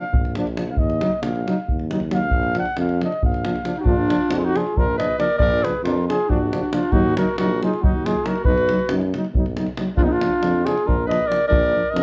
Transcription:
Already playing: F5
0.13 A#1, davul low
0.25 davul high
0.35 F3 D4, davul high
0.47 davul high
0.57 F3 D4, davul high
0.70 F5
0.76 D#2 D#5, davul low
0.90 davul high
1.01 F#3 D#4, davul high
1.22 A#1 F5, davul high
1.36 davul high
1.46 F#3 D#4, davul high
1.68 D#2, davul low
1.79 davul high
1.91 F#3 D#4, davul high
2.00 davul high
2.10 F#3 D#4 F5, davul high
2.31 A#1, davul low
2.43 davul high
2.55 F3 D4 F#5, davul high
2.65 davul high
2.77 F2 F5, davul high
2.89 davul high
3.01 F3 D4 D#5, davul high
3.12 davul high
3.22 A#1 F5, davul low
3.34 davul high
3.45 F3 D4, davul high
3.56 davul high
3.65 F3 D4, davul high
3.76 D#4, davul high
3.80 D4 F#4
3.84 A#1 F3 D4 F4, davul low
4.09 F3 D4, davul high
4.30 F2 F3 D4 F#4, davul high
4.38 F4 G#4
4.44 D#4 F#4
4.54 F3 D4 F4 G#4, davul high
4.67 davul high
4.76 A#1 F3 D4 F4 A#4, davul low
4.97 F3 D4 B4 D#5, davul high
5.19 F3 D4 A#4 D5, davul high
5.30 davul high
5.38 A#1 F3 D4 A#4 D5, davul low
5.63 F3 D4 G#4 B4, davul high
5.84 F2 F3 D4 F4 A#4, davul high
6.07 F3 D4 F4 G#4, davul high
6.20 davul high
6.28 A#1 F3 D4 F#4, davul low
6.52 F3 D4, davul high
6.73 F3 D4 F4, davul high
6.83 davul high
6.92 D#2 F#3 D#4 F#4, davul low
7.16 F#3 D#4 F#4 A#4, davul high
7.38 A#1 F#3 D#4 F#4 A#4, davul high
7.62 F#3 D#4 F4 G#4, davul high
7.74 davul high
7.81 D#2 F#3 D#4 F#4, davul low
8.05 F#3 D#4 F4 G#4, davul high
8.25 F#3 D#4 F#4 A#4, davul high
8.36 davul high
8.45 B1 F#3 D#4 F#4 B4, davul low
8.58 davul high
8.69 F#3 D#4, davul high
8.79 davul high
8.89 F#2 F#3 D#4, davul high
9.01 davul high
9.14 F#3 D#4, davul high
9.24 davul high
9.33 B1 F#3 D#4, davul low
9.46 davul high
9.57 F#3 D#4, davul high
9.66 davul high
9.77 F#3 D#4, davul high
9.95 A#1 F3 D4 F4, davul low
10.04 B3 D#4
10.10 D4 F4
10.21 F3 D4, davul high
10.41 F2 F3 D4, davul high
10.63 F3 D4 F4 G#4, davul high
10.78 davul high
10.84 A#1 F3 D4 F4 A#4
10.88 davul low
11.07 F3 D4 B4 D#5
11.11 davul high
11.26 F3 D4 A#4 D5
11.32 davul high
11.42 davul high
11.48 A#1 F3 D4 A#4 D5
11.52 davul low
11.73 F3 D4
11.90 F2 D4 A#4 D#5
11.94 F3, davul high

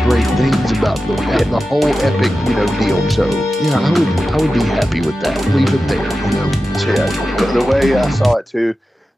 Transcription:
Already playing: D2 G3 D4 F#4
0.11 closed hi-hat
0.22 closed hi-hat
0.25 closed hi-hat
0.28 G1, cross-stick, closed hi-hat
0.43 cross-stick
0.53 G1, snare, clap, closed hi-hat
0.64 A1, cross-stick
0.75 closed hi-hat
0.86 G1, kick
0.96 closed hi-hat
1.18 A#1, closed hi-hat
1.39 G1 A#4, kick, closed hi-hat
1.61 closed hi-hat
1.82 G1, closed hi-hat
1.93 closed hi-hat
1.96 closed hi-hat
2.00 G2, cross-stick, closed hi-hat
2.14 cross-stick
2.25 snare, clap, closed hi-hat
2.46 G1, closed hi-hat
2.68 G1, closed hi-hat
2.89 G1, closed hi-hat
3.10 kick, closed hi-hat
3.32 closed hi-hat
3.53 closed hi-hat
3.64 closed hi-hat
3.68 closed hi-hat
3.71 G2, cross-stick, closed hi-hat
3.86 cross-stick
3.96 snare, clap, closed hi-hat
4.07 cross-stick
4.18 G1, closed hi-hat
4.29 kick
4.39 G1, closed hi-hat
4.60 closed hi-hat
4.82 G1 G4, kick, closed hi-hat
5.03 closed hi-hat
5.25 G1, closed hi-hat
5.36 closed hi-hat
5.39 closed hi-hat
5.43 G2, cross-stick, closed hi-hat
5.57 cross-stick
5.68 snare, clap, closed hi-hat
5.89 G1, closed hi-hat
6.10 G1, closed hi-hat
6.32 G1, closed hi-hat
6.53 kick, closed hi-hat
6.64 closed hi-hat
6.75 G2, closed hi-hat
6.96 G1, closed hi-hat
7.07 G1, closed hi-hat
7.11 closed hi-hat
7.14 cross-stick, closed hi-hat
7.29 cross-stick
7.39 snare, clap, closed hi-hat
7.50 F#1, cross-stick
7.61 closed hi-hat
7.72 A1, kick
7.82 snare, closed hi-hat, high tom
7.93 high tom
8.03 closed hi-hat, mid tom
8.14 mid tom
8.25 G1 A#4, kick, closed hi-hat, crash

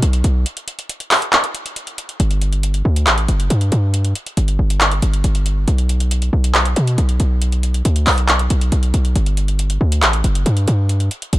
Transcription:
0.02 B1, closed hi-hat
0.13 closed hi-hat
0.24 B1, closed hi-hat
0.46 closed hi-hat
0.57 closed hi-hat
0.68 closed hi-hat
0.79 closed hi-hat
0.89 closed hi-hat
1.00 closed hi-hat
1.11 clap, open hi-hat
1.22 closed hi-hat
1.33 clap, closed hi-hat
1.44 closed hi-hat
1.55 closed hi-hat
1.66 closed hi-hat
1.76 closed hi-hat
1.87 closed hi-hat
1.98 closed hi-hat
2.09 closed hi-hat
2.20 G1, closed hi-hat
2.31 closed hi-hat
2.42 closed hi-hat
2.53 closed hi-hat
2.63 closed hi-hat
2.74 closed hi-hat
2.85 D2
2.96 closed hi-hat
3.07 A1, clap, closed hi-hat
3.18 closed hi-hat
3.28 F#1, closed hi-hat
3.40 closed hi-hat
3.50 G2, closed hi-hat
3.61 closed hi-hat
3.72 G2, closed hi-hat
3.94 closed hi-hat
4.05 closed hi-hat
4.15 closed hi-hat
4.26 closed hi-hat
4.37 G1, closed hi-hat
4.48 closed hi-hat
4.59 G1
4.70 closed hi-hat
4.81 clap, closed hi-hat
4.92 closed hi-hat
5.02 G1, closed hi-hat
5.14 closed hi-hat
5.24 G1, closed hi-hat
5.35 closed hi-hat
5.46 closed hi-hat
5.68 B1, closed hi-hat
5.78 closed hi-hat
5.89 closed hi-hat
6.00 closed hi-hat
6.11 closed hi-hat
6.22 closed hi-hat
6.33 B1
6.44 closed hi-hat
6.55 clap, closed hi-hat
6.65 closed hi-hat
6.76 B2, closed hi-hat
6.87 closed hi-hat
6.98 B1, closed hi-hat
7.09 closed hi-hat
7.20 B1, closed hi-hat
7.42 closed hi-hat
7.52 closed hi-hat
7.63 closed hi-hat
7.74 closed hi-hat
7.85 D2, closed hi-hat
7.96 closed hi-hat
8.06 B1, clap, open hi-hat
8.18 closed hi-hat
8.29 clap, closed hi-hat
8.39 closed hi-hat
8.50 B1, closed hi-hat
8.61 closed hi-hat
8.72 B1, closed hi-hat
8.83 closed hi-hat
8.94 B1, closed hi-hat
9.05 closed hi-hat
9.16 G1, closed hi-hat
9.26 closed hi-hat
9.37 closed hi-hat
9.48 closed hi-hat
9.59 closed hi-hat
9.70 closed hi-hat
9.81 D2
9.92 closed hi-hat
10.02 A1, clap, closed hi-hat
10.13 closed hi-hat
10.24 F#1, closed hi-hat
10.35 closed hi-hat
10.46 G2, closed hi-hat
10.57 closed hi-hat
10.68 G2, closed hi-hat
10.89 closed hi-hat
11.00 closed hi-hat
11.11 closed hi-hat
11.22 closed hi-hat
11.33 G1, closed hi-hat

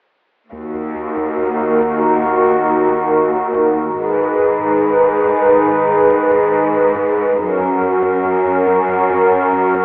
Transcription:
0.52 D#2 D#3 D#4 F#4 A#4
0.74 D#2
0.95 D#2
1.17 D#2
1.38 D#2
1.60 D#2
1.81 D#2
2.02 D#2
2.23 D#2
2.45 D#2
2.67 D#2
2.88 D#2
3.10 D#2
3.32 D#2
3.53 D#2
3.74 D#2
3.95 G#2 D#3 D#4 G#4 B4
4.16 G#2
4.38 G#2
4.59 G#2
4.80 G#2
5.03 G#2
5.24 G#2
5.45 G#2
5.66 G#2
5.88 G#2
6.09 G#2
6.31 G#2
6.53 G#2
6.73 G#2
6.95 G#2
7.16 G#2
7.37 F#2 F#3 C#4 F#4 A#4
7.60 F#2
7.81 F#2
8.02 F#2
8.25 F#2
8.45 F#2
8.67 F#2
8.89 F#2
9.10 F#2
9.31 F#2
9.52 F#2
9.74 F#2

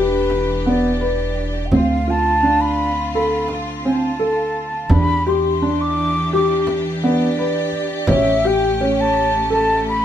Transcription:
Already playing: E1 E3 D4 G4
0.00 B4
0.30 frame drum
0.66 B3 D5
1.01 B4
1.66 G5
1.72 D2 D3 C4 F4 F5, frame drum
2.08 F4 A5
2.43 D4
2.61 B5
3.14 A4 B5, frame drum
3.48 frame drum
3.85 C4 A5
4.19 A4
4.89 E2 E3 D4 G4 B5, frame drum
5.27 G4 C6
5.62 D4
5.81 D6
6.31 G4 D6, frame drum
6.67 frame drum
7.03 B3 D5
7.39 B4
7.72 frame drum
8.07 A1 A3 C#4 E5, frame drum
8.45 G4 G5
8.81 C#4
9.01 A5
9.49 A4 A5, frame drum
9.88 B5

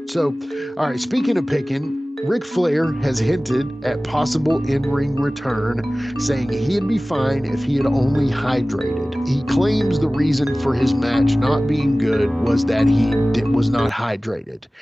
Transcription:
0.18 C#4
0.51 A4
0.85 B3
1.17 C#4
1.50 G#4
1.83 C#4
2.18 A4
2.51 B3
2.83 A1 D4
3.17 A4
3.50 D4
3.82 A1 A4
4.17 B3
4.48 A1 D4
4.84 A4
5.17 D4
5.48 A1 A4
5.84 B3
6.15 A1 D4
6.49 A4
6.81 D4
7.13 A1 A4
7.49 B3
7.81 A1 C#4
8.15 G#4
8.48 C#4
8.80 E2 A4
9.15 B3
9.46 A1 C#4
9.81 A4
10.14 C#4
10.46 E2 G#4
10.80 C#4
11.13 A1 C#4
11.47 A4
11.80 C#4
12.12 E2 G#4
12.47 C#4
12.78 A1 C#4
13.12 A4
13.46 C#4
13.78 E2 G#4

